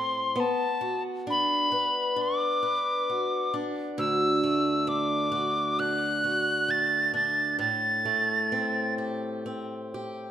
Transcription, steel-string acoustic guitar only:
Already playing: A2 C4 E4 A4
0.36 B3
0.81 F#4
1.27 D4
1.72 B4
2.16 D4
2.63 B4
3.10 F#4
3.54 D4
3.98 D2
4.43 A3
4.87 D4
5.32 F#4
5.79 D4
6.24 F#4
6.68 A3
7.14 D4
7.59 A2
8.05 A3
8.52 C4
8.98 G4
9.46 C4
9.94 G4

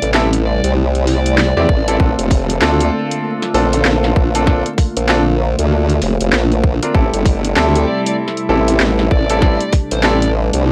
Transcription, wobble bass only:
0.02 A1
0.64 C2
1.57 E2
1.69 A1
2.00 A#1
2.18 F1
2.62 D2
3.54 A#1
3.85 A#1
4.16 A#1
4.97 A#1
5.59 D2
6.02 F1
6.21 F1
6.33 A#1
6.95 A1
7.13 G1
7.57 D2
8.49 A1
8.80 A1
9.11 A1
9.92 A1
10.54 C2

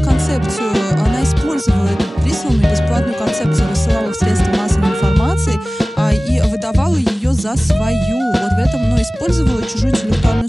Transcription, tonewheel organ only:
0.09 G3 A#3 C#4 F#4
0.73 G3 A#3 C#4 F#4
1.36 G3 A#3 C#4 F#4
1.68 C#4 G4
1.86 G3 A#3 C#4 D#4
2.63 G3 A#3 C#4 F#4
3.26 G3 A#3 C#4 F#4
3.89 G3 A#3 C#4 G4
4.21 C#4 F#4
4.38 G3 A#3 C#4 F#4
10.23 F#3 A#3 C4 D#4

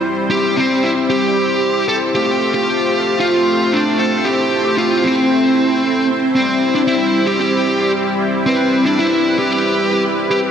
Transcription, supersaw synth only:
Already playing: G3 C4 E4 C5
2.15 A3 F4 C5
4.25 E4
6.36 G3
8.47 B4

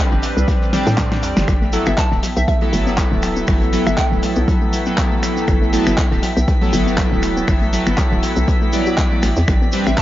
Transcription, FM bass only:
0.12 G1
0.37 C2
0.87 A2
1.23 E2
1.37 G1
1.48 G1
1.87 G1
2.12 D1
2.37 B1
2.73 G1
3.12 D1
3.48 G1
3.87 G1
4.12 D1
4.37 B1
5.48 G1
5.87 G1
6.12 D1
6.37 B1
6.73 G1
7.12 D1
7.48 G1
7.87 G1
8.12 D1
8.37 B1
9.23 A1
9.37 E2
9.48 A1
9.87 A1

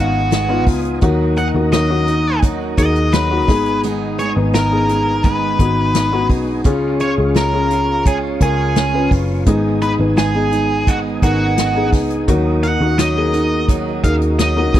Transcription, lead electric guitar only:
Already playing: F#4
1.38 F#5
1.73 D#5
2.78 D#5
3.13 B4
4.19 C#5
4.54 A#4
5.25 B4
7.01 C#5
7.37 A#4
8.07 G#4
8.43 G#4
9.82 B4
10.18 G#4
10.88 F#4
11.23 F#4
12.63 F#5
12.99 D#5
14.04 F5
14.39 D#5

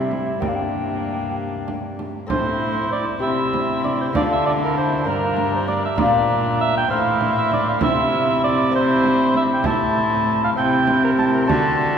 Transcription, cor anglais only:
Already playing: E4
0.13 E4
0.43 D4
2.30 C5
2.92 D5
3.22 E5
3.84 D5
4.01 C5
4.16 D5
4.32 E5
4.46 D5
4.64 A#4
4.78 C5
5.09 A#4
5.56 C5
5.68 D5
5.85 E5
5.99 D5
6.61 E5
6.77 G5
6.90 F5
7.37 E5
7.53 D5
7.69 F5
7.83 E5
8.44 D5
8.75 C5
9.36 E5
9.53 G5
9.66 A5
10.44 F5
10.58 G5
11.04 A#4
11.19 A5
11.34 A#4
11.47 A5

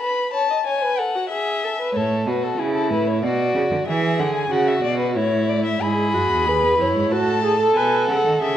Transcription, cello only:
1.94 A2
2.26 B2
2.58 C#3
2.90 A2
3.23 B2
3.55 C#3
3.71 D3
3.88 E3
4.20 D3
4.52 C#3
4.84 B2
5.17 A2
5.82 G#2
6.14 F#2
6.30 E2
6.46 D#2
6.63 E2
6.79 F#2
6.95 G#2
7.12 A2
7.77 B2
8.09 C#3
8.26 D#3
8.42 C#3

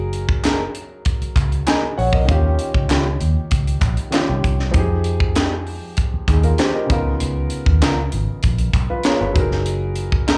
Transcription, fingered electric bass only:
Already playing: F#1
1.22 muted fingered electric bass stroke
1.36 C#2
1.98 A#1
2.29 D#2
2.75 C#2
2.91 C#2
3.21 D#2
3.52 C#2
3.82 A#1
4.29 C2
4.45 C2
4.75 F2
6.14 muted fingered electric bass stroke
6.28 D#2
6.90 C#2
7.21 C#2
7.67 D#2
7.82 C#2
8.13 G#1
8.44 A#1
8.74 B1
9.21 G1
9.36 F#1

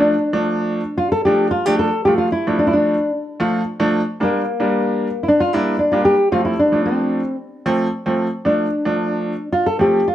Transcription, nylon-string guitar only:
Already playing: D4
0.98 F4
1.12 A4
1.25 G4
1.51 F4
1.66 G4
1.79 A4
2.05 G4
2.18 F4
2.32 E4
2.59 D4
2.67 E4
2.73 D4
4.23 A#3
5.23 E4
5.28 D4
5.40 F4
5.53 E4
5.79 D4
5.92 F4
6.05 G4
6.32 F4
6.45 E4
6.59 D4
6.86 C4
8.46 D4
9.53 F4
9.66 A4
9.81 G4
10.08 F4

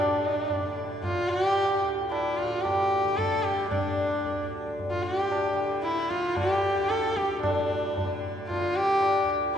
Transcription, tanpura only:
Already playing: D2 A2 D3
0.59 D3
1.21 D3
1.83 D2
2.43 A2
3.04 D3
3.67 D3
4.30 D2
4.93 A2
5.53 D3
6.15 D3
6.76 D2
7.37 A2
7.99 D3
8.60 D3
9.22 D2

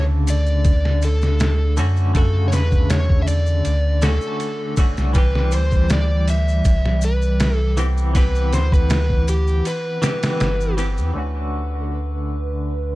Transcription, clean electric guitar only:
Already playing: C#3 D3 A3 F#4
1.77 D3 A3 C#4 F#4
2.13 C#3 D3 A3
2.18 F#4
4.02 D3 A3 C#4 F#4
4.77 D3 A3 C#4 F#4
5.13 E3 G3 C4
5.18 G4
7.77 E3 B3 C4 G4
8.13 E3 B3 C4
8.18 G4
10.02 E3 B3 C4 G4
10.77 E3 B3 C4 G4
11.14 D3 A3 C#4
11.18 F#4

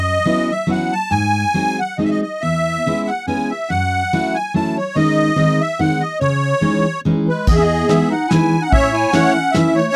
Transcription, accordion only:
Already playing: D#5
0.51 E5
0.71 F#5
0.93 A5
1.11 G#5
1.79 F#5
1.98 D#5
2.04 E5
2.10 D#5
2.22 D#5
2.41 E5
3.07 F#5
3.27 G#5
3.50 E5
3.69 F#5
4.34 G#5
4.55 A5
4.77 C#5
4.96 D#5
5.61 E5
5.80 F#5
6.01 D#5
6.20 C#5
7.29 B4
7.47 G#4 D#5
7.55 E5
7.62 D#5
7.88 E5
8.11 F#5
8.29 G#5
8.62 F#5
8.72 C#5 E5
8.94 G#5
9.12 F#5
9.52 E5
9.75 C#5

